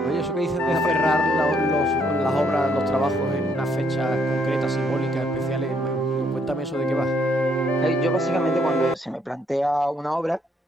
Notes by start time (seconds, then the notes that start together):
Already playing: F2 B3 G4
0.10 G3
0.34 F3
0.58 E2 C3 A5
0.79 E3
1.04 G3
1.28 C4
1.51 G3 G5
1.75 E3
1.99 G2 D3 G#4 E5
2.24 F3
2.49 G3
2.73 B3
3.00 G3 D5
3.27 F3
3.54 C3 E4 C5
3.80 E3
4.09 G3
4.35 C4
4.61 G3
4.89 E3
5.16 C3 E4
5.42 E3
5.68 G3 G4
5.96 C4
6.21 G3 E4
6.50 E3
6.71 C3 C4 E4 C5
7.45 F4
7.69 D5
8.17 E3 C4 G4 E5